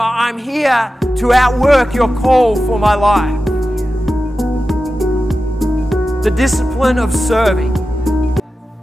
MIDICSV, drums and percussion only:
0, 0, Header, 1, 2, 480
1, 0, Start_track
1, 0, Key_signature, 5, "minor"
1, 0, Tempo, 612245
1, 800, Time_signature, 4, 2, 24, 8
1, 6584, End_track
2, 0, Start_track
2, 0, Title_t, "Drums"
2, 799, Note_on_c, 9, 36, 88
2, 801, Note_on_c, 9, 82, 36
2, 878, Note_off_c, 9, 36, 0
2, 880, Note_off_c, 9, 82, 0
2, 921, Note_on_c, 9, 82, 23
2, 1000, Note_off_c, 9, 82, 0
2, 1041, Note_on_c, 9, 82, 54
2, 1119, Note_off_c, 9, 82, 0
2, 1280, Note_on_c, 9, 36, 88
2, 1280, Note_on_c, 9, 82, 36
2, 1358, Note_off_c, 9, 36, 0
2, 1359, Note_off_c, 9, 82, 0
2, 1521, Note_on_c, 9, 82, 51
2, 1600, Note_off_c, 9, 82, 0
2, 1760, Note_on_c, 9, 36, 79
2, 1761, Note_on_c, 9, 82, 34
2, 1838, Note_off_c, 9, 36, 0
2, 1840, Note_off_c, 9, 82, 0
2, 1881, Note_on_c, 9, 82, 23
2, 1960, Note_off_c, 9, 82, 0
2, 2002, Note_on_c, 9, 82, 48
2, 2080, Note_off_c, 9, 82, 0
2, 2240, Note_on_c, 9, 36, 90
2, 2240, Note_on_c, 9, 82, 35
2, 2318, Note_off_c, 9, 82, 0
2, 2319, Note_off_c, 9, 36, 0
2, 2480, Note_on_c, 9, 82, 51
2, 2558, Note_off_c, 9, 82, 0
2, 2720, Note_on_c, 9, 36, 94
2, 2720, Note_on_c, 9, 82, 35
2, 2798, Note_off_c, 9, 36, 0
2, 2798, Note_off_c, 9, 82, 0
2, 2840, Note_on_c, 9, 82, 24
2, 2919, Note_off_c, 9, 82, 0
2, 2961, Note_on_c, 9, 82, 51
2, 3040, Note_off_c, 9, 82, 0
2, 3200, Note_on_c, 9, 36, 92
2, 3202, Note_on_c, 9, 82, 37
2, 3278, Note_off_c, 9, 36, 0
2, 3281, Note_off_c, 9, 82, 0
2, 3443, Note_on_c, 9, 82, 56
2, 3521, Note_off_c, 9, 82, 0
2, 3679, Note_on_c, 9, 36, 95
2, 3682, Note_on_c, 9, 82, 37
2, 3758, Note_off_c, 9, 36, 0
2, 3761, Note_off_c, 9, 82, 0
2, 3803, Note_on_c, 9, 82, 27
2, 3881, Note_off_c, 9, 82, 0
2, 3923, Note_on_c, 9, 82, 52
2, 4001, Note_off_c, 9, 82, 0
2, 4159, Note_on_c, 9, 36, 91
2, 4163, Note_on_c, 9, 82, 35
2, 4237, Note_off_c, 9, 36, 0
2, 4242, Note_off_c, 9, 82, 0
2, 4401, Note_on_c, 9, 82, 57
2, 4479, Note_off_c, 9, 82, 0
2, 4639, Note_on_c, 9, 36, 87
2, 4641, Note_on_c, 9, 82, 36
2, 4717, Note_off_c, 9, 36, 0
2, 4720, Note_off_c, 9, 82, 0
2, 4762, Note_on_c, 9, 82, 26
2, 4841, Note_off_c, 9, 82, 0
2, 4883, Note_on_c, 9, 82, 58
2, 4961, Note_off_c, 9, 82, 0
2, 5119, Note_on_c, 9, 36, 100
2, 5123, Note_on_c, 9, 82, 41
2, 5197, Note_off_c, 9, 36, 0
2, 5202, Note_off_c, 9, 82, 0
2, 5363, Note_on_c, 9, 82, 56
2, 5441, Note_off_c, 9, 82, 0
2, 5600, Note_on_c, 9, 36, 91
2, 5605, Note_on_c, 9, 82, 37
2, 5678, Note_off_c, 9, 36, 0
2, 5684, Note_off_c, 9, 82, 0
2, 5723, Note_on_c, 9, 82, 27
2, 5801, Note_off_c, 9, 82, 0
2, 5843, Note_on_c, 9, 82, 54
2, 5921, Note_off_c, 9, 82, 0
2, 6079, Note_on_c, 9, 36, 95
2, 6084, Note_on_c, 9, 82, 41
2, 6157, Note_off_c, 9, 36, 0
2, 6162, Note_off_c, 9, 82, 0
2, 6322, Note_on_c, 9, 82, 55
2, 6400, Note_off_c, 9, 82, 0
2, 6559, Note_on_c, 9, 36, 92
2, 6584, Note_off_c, 9, 36, 0
2, 6584, End_track
0, 0, End_of_file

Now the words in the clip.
I, I'm here to outwork your call for my life. The discipline of serving.